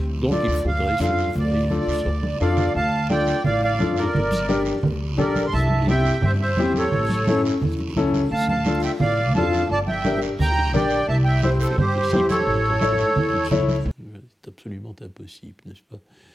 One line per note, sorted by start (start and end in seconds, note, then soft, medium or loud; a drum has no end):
0.00 0.37 D2 loud
0.31 0.55 D4 medium
0.31 0.56 F4 medium
0.31 0.56 A4 medium
0.31 0.64 D5 medium
0.31 high conga medium
0.31 short guiro medium
0.48 0.62 D2 medium
0.48 short guiro medium
0.65 0.93 D2 medium
0.65 0.99 F5 loud
0.65 high conga soft
0.65 long guiro medium
1.00 1.28 F2 loud
1.00 1.25 D4 medium
1.00 1.25 F4 medium
1.00 1.25 A4 medium
1.00 1.34 F5 medium
1.00 high conga medium
1.00 short guiro medium
1.18 short guiro medium
1.35 1.77 D2 loud
1.35 2.38 D5 medium
1.35 high conga soft
1.35 long guiro medium
1.70 1.95 D4 medium
1.70 1.95 F4 medium
1.70 1.95 A4 medium
1.70 high conga medium
1.70 short guiro medium
1.87 2.01 D2 medium
1.87 short guiro medium
2.05 2.34 D2 medium
2.05 high conga soft
2.05 long guiro medium
2.23 high conga medium
2.40 2.69 F2 loud
2.40 2.65 D4 medium
2.40 2.66 F4 medium
2.40 2.66 A4 medium
2.40 2.73 D5 medium
2.40 2.73 F5 medium
2.40 short guiro medium
2.57 low conga medium
2.57 short guiro medium
2.75 3.31 D2 loud
2.75 3.08 F5 medium
2.75 3.08 A5 loud
2.75 high conga soft
2.75 long guiro medium
3.10 3.35 D4 medium
3.10 3.35 F4 medium
3.10 3.35 A4 medium
3.10 3.43 D5 medium
3.10 3.43 G5 loud
3.10 high conga medium
3.10 short guiro medium
3.27 short guiro medium
3.45 3.80 A1 medium
3.45 3.62 D5 medium
3.45 3.61 F5 loud
3.45 low conga medium
3.45 long guiro medium
3.63 3.96 D5 medium
3.63 3.99 F5 medium
3.63 high conga soft
3.79 4.07 F2 medium
3.79 4.04 D4 medium
3.79 4.04 F4 medium
3.79 4.05 A4 medium
3.79 high conga medium
3.79 short guiro medium
3.96 4.63 A#4 medium
3.96 4.63 D5 medium
3.96 short guiro medium
4.14 4.70 G1 medium
4.14 high conga soft
4.14 low conga medium
4.14 long guiro medium
4.32 high conga medium
4.49 4.73 D4 medium
4.49 4.73 G4 medium
4.49 4.73 A#4 medium
4.49 high conga medium
4.49 short guiro medium
4.65 short guiro medium
4.83 5.18 D2 medium
4.83 low conga medium
4.83 long guiro medium
5.01 high conga soft
5.17 5.46 A#1 medium
5.17 5.42 D4 medium
5.17 5.43 G4 medium
5.17 5.43 A4 medium
5.17 5.45 A#4 medium
5.17 5.45 D5 medium
5.17 high conga medium
5.17 low conga medium
5.17 short guiro medium
5.35 high conga medium
5.35 short guiro medium
5.46 5.53 C6 medium
5.53 6.09 C2 loud
5.53 5.86 E5 medium
5.53 5.85 A5 loud
5.53 high conga soft
5.53 long guiro medium
5.70 high conga medium
5.87 6.12 C4 medium
5.87 6.12 E4 medium
5.87 6.13 G4 medium
5.87 6.21 E5 medium
5.87 6.25 G5 loud
5.87 high conga medium
5.87 short guiro medium
6.05 short guiro medium
6.22 6.58 G2 medium
6.22 6.32 C5 medium
6.22 6.31 E5 loud
6.22 low conga medium
6.22 long guiro medium
6.40 6.73 C5 medium
6.40 6.73 E5 medium
6.40 high conga soft
6.57 6.85 E2 medium
6.57 6.83 C4 medium
6.57 6.82 E4 medium
6.57 6.83 G4 medium
6.57 high conga medium
6.57 short guiro medium
6.74 7.42 A4 medium
6.74 7.42 C#5 medium
6.74 high conga medium
6.74 short guiro medium
6.92 7.48 A1 medium
6.92 high conga soft
6.92 low conga medium
6.92 long guiro medium
7.10 high conga medium
7.27 7.52 C#4 medium
7.27 7.52 E4 medium
7.27 7.52 A4 medium
7.27 high conga loud
7.27 short guiro medium
7.45 short guiro medium
7.61 7.96 E2 medium
7.61 low conga medium
7.61 long guiro medium
7.80 high conga soft
7.96 8.24 C#2 medium
7.96 8.21 C#4 medium
7.96 8.21 E4 medium
7.96 8.21 A4 loud
7.96 high conga medium
7.96 short guiro medium
8.14 high conga medium
8.14 short guiro medium
8.31 8.86 D2 loud
8.31 8.48 F5 medium
8.31 8.47 A5 loud
8.31 high conga soft
8.31 long guiro medium
8.49 8.82 F5 medium
8.49 8.81 A5 medium
8.49 high conga medium
8.65 8.90 D4 medium
8.65 8.91 F4 medium
8.65 8.91 A4 medium
8.65 high conga medium
8.65 short guiro medium
8.83 8.92 E5 medium
8.83 8.92 G5 medium
8.83 short guiro medium
9.00 9.34 A1 medium
9.00 9.33 D5 medium
9.00 9.33 F5 loud
9.00 low conga medium
9.00 long guiro medium
9.19 high conga soft
9.34 9.62 F2 medium
9.34 9.60 D4 medium
9.34 9.60 F4 medium
9.34 9.60 A4 medium
9.34 9.68 F5 medium
9.34 9.68 A5 medium
9.34 high conga medium
9.34 short guiro medium
9.53 short guiro medium
9.69 10.25 G1 loud
9.69 9.80 D5 medium
9.69 9.78 A5 loud
9.69 high conga soft
9.69 long guiro medium
9.87 10.20 E5 medium
9.87 10.19 G5 medium
9.87 high conga medium
10.04 10.29 D4 medium
10.04 10.29 G4 medium
10.04 10.29 A#4 medium
10.04 high conga loud
10.04 short guiro medium
10.21 short guiro medium
10.39 10.74 D2 loud
10.39 10.73 G5 medium
10.39 10.72 A#5 loud
10.39 low conga medium
10.39 long guiro medium
10.57 high conga soft
10.73 11.02 A#1 medium
10.73 10.98 D4 medium
10.73 10.98 G4 medium
10.73 10.98 A#4 medium
10.73 11.07 D5 medium
10.73 11.06 G5 loud
10.73 high conga medium
10.73 low conga medium
10.73 short guiro medium
10.90 short guiro medium
11.07 11.64 C2 loud
11.07 11.17 E5 medium
11.07 11.16 A5 loud
11.07 high conga soft
11.07 long guiro medium
11.25 11.41 E5 medium
11.25 11.41 G5 loud
11.42 11.67 E4 medium
11.42 11.68 G4 medium
11.42 11.51 C5 medium
11.42 11.68 C5 medium
11.42 11.50 E5 loud
11.42 high conga loud
11.42 short guiro medium
11.59 11.77 A4 medium
11.59 11.76 C5 medium
11.59 short guiro medium
11.76 12.12 G2 medium
11.76 12.27 G4 medium
11.76 12.26 C5 medium
11.76 low conga medium
11.76 long guiro medium
11.96 high conga soft
12.12 12.40 E2 medium
12.12 12.37 E4 medium
12.12 12.37 G4 medium
12.12 12.37 C5 medium
12.12 high conga medium
12.12 short guiro medium
12.29 13.48 A4 medium
12.29 13.47 C#5 loud
12.29 high conga medium
12.29 short guiro medium
12.47 13.02 A1 loud
12.47 high conga soft
12.47 long guiro medium
12.81 13.06 E4 medium
12.81 13.06 A4 medium
12.81 13.06 C#5 medium
12.81 high conga medium
12.81 short guiro medium
12.98 short guiro medium
13.16 13.51 E2 medium
13.16 low conga medium
13.16 long guiro medium
13.34 high conga soft
13.51 13.79 C#2 loud
13.51 13.75 E4 medium
13.51 13.76 A4 medium
13.51 13.76 C#5 loud
13.51 high conga medium
13.51 low conga medium
13.51 short guiro medium
13.68 high conga medium
13.68 short guiro medium
13.85 13.92 D2 loud
13.85 high conga soft
13.85 long guiro medium